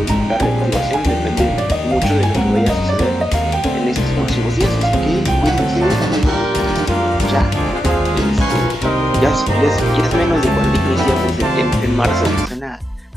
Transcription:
0.07 G#1 F3 G#3 D#4 G4 A#5, kick, hi-hat pedal, ride
0.28 G5, muted upright bass stroke
0.39 A#1 A#2 G3 G#3 C4 D4 G4 G#5, kick, ride
0.61 C5
0.72 C2 A#2 G#3 D4 G4 F5, kick, hi-hat pedal, ride
0.92 G#5, muted upright bass stroke, ride
1.04 D#2 D#3 F3 G3 A#3 D4 G4 G5, kick, ride
1.35 D2 D#3 A#3 D4 G4, kick, hi-hat pedal, ride
1.40 F5
1.47 A#1
1.58 G1 D5, ride
1.68 D#2 D#3 A#3 D4 G4 D#5, kick, ride
1.91 F5
2.01 G2 D#3 A#3 D4 G4 G5, kick, hi-hat pedal, ride
2.23 G#5, ride
2.33 G#2 F#3 G#3 A#3 C4 F#4 A#4 F#5, kick, ride
2.56 F5
2.66 F#2 G#3 C4 F#4 A#4 D#5, kick, hi-hat pedal, ride
2.89 D5
2.99 F2 F#3 G#3 A#3 C4 F#4 A#4 C5, kick, ride
3.21 D#5
3.30 D#2 G#3 C4 F#4 A#4 F5, kick, hi-hat pedal, ride
3.52 G5, ride
3.63 D2 D3 A3 A#3 C4 D4 A4 C5, kick, ride
3.96 C2 A#3 D4 A4 C5, kick, hi-hat pedal, ride
4.17 D3 A3 C4
4.27 A#1 A#3 D4 A4 C5, kick, ride
4.60 A1 A#3 D4 A4 C5 D5, kick, hi-hat pedal, ride
4.81 F5, ride
4.93 D2 D3 F3 G#3 C4 F4, kick, ride
4.97 G#4
5.25 C2 D3 C4 F4 G#4 G5, kick, hi-hat pedal, ride
5.42 F5, snare, ride
5.47 F#5
5.57 D2 D3 F#3 A3 C4 F#4 A4, kick, ride
5.79 C3 F#3 A3 F#4 C5 D5 A5
5.90 A1 D3 C4 F#4 A4 D5, snare, hi-hat pedal
6.01 snare
6.11 muted upright bass stroke, snare
6.22 D2 F3 G3 A#3 D4 F4 G4 A#4 D5 G5, kick, crash
6.43 muted upright bass stroke
6.54 D#2 G3 D4 F4 A#4, kick, hi-hat pedal, ride
6.66 snare
6.75 snare, ride
6.86 F2 G3 A#3 D4 F4 G4 A#4 F5, kick, ride
7.20 G2 F3 G3 A#3 D4 F4 G4 A#4 D5, kick, hi-hat pedal, ride
7.41 kick
7.52 D2 D3 F3 G#3 C4 D4 F4 G#4 D5, kick, ride
7.71 G#3 C4 D4 F4 G#4 C5 F5, muted upright bass stroke
7.83 D#2 D3 F3 G#3 C4 D4 F4 G#4 C5 F5, kick, hi-hat pedal, ride
8.05 ride
8.16 C#2 C#3 B3 F4 A#4, kick, snare, ride
8.37 F3 G#3 C#4 B4 F5 G#5 C#6, kick, crash
8.48 B1 C#3 F3 B3 D#4 F4 A#4, hi-hat pedal
8.69 muted upright bass stroke, ride
8.81 C2 C3 D#3 G3 A#3 C4 D#4 G4 A#4 D#5 C6, kick, ride
8.85 G5
9.14 A1 C3 A#3 D#4 G4, kick, hi-hat pedal, ride
9.33 muted upright bass stroke
9.45 G1 C3 D#3 G3 A#3 D#4 G4 C5 D#5 A#5, kick, ride
9.78 A#1 C3 A#3 D#4 G4 A#4 C5 G5, kick, hi-hat pedal, ride
9.99 ride
10.10 A1 A2 G3 C#4 E4 F4 G4 A4 C#5 G5, kick, ride
10.31 C#3 E3 A3 G4 C#5 E5 A5
10.42 C#2 A2 C#3 E3 G3 A3 C#4 F4 G4 C#5 E5 A5, kick, hi-hat pedal, ride
10.64 ride
10.74 F2 A2 G3 C#4 F4, kick, ride
10.95 E3 G3 B3 E5 G5 B5, snare
10.99 A4
11.07 E2 A2 G3 C#4 F4, kick, hi-hat pedal, ride
11.28 ride
11.39 D2 C3 D3 F3 A3 C4 F4 C5 D5 A5, kick, ride
11.58 F3 C4 D4 A4
11.72 A2 D3 A3 C4 F4, kick, hi-hat pedal, ride
12.04 F2 D3 A3 C4 D4 F4 A4 C5 F5, kick, ride
12.25 F3 A3 D4 C5 F5 A5 D6, snare, ride
12.36 G2 D3 A3 C4 F4, hi-hat pedal

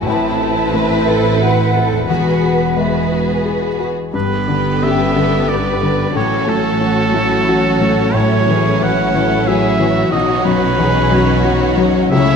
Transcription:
Already playing: A2 A3
0.00 E4 B4
0.05 A1 A2 C4 E4 A5
0.09 B4
0.41 E4
0.73 A3 B4
1.07 E4 A4
1.40 F#4 B4 F#5
1.75 E4 A4
1.91 E2
1.96 G#3
2.00 F#4
2.04 G#4 B4 F#5
2.09 E1 E2 B3 F#4 B4
2.44 F#4
2.77 G#3 B3 F#4 G#4 E5
3.11 F#4
3.45 G#4
3.80 F#4
4.14 G1 G2 D3 B3 G4 B4
4.48 D3 G3
4.83 C#4 D4 G4 E5
5.16 D3 A4 B4
5.49 G3 D4 B4 D5
5.82 D3 G3
6.14 A1 A2 F#3 C#4 F#4 A4 C#5
6.47 F#3 A3 A4
6.81 A3 F#4
7.14 A3 E4 C#5
7.48 F#3 F#4
7.80 F#3 A3
8.13 A2 E4 A4 C#5
8.48 E3 F#3 G#4
8.82 E3 E4 F#4 F#5
9.14 E3 A4 C#5
9.47 F#3 E4 G#4 E5
9.80 E3 F#3
9.85 F#4
10.12 B1 B2 F#3 C#4 D#4 C#5 D#5
10.45 F#2 F#3 B4
10.78 E2 D#4 G#4
11.12 F#2 F#4 C#5
11.44 F#3 D#4
11.77 F#2 F#3
12.10 C#2 C#3 A3 C#4 E4 C#5 E5

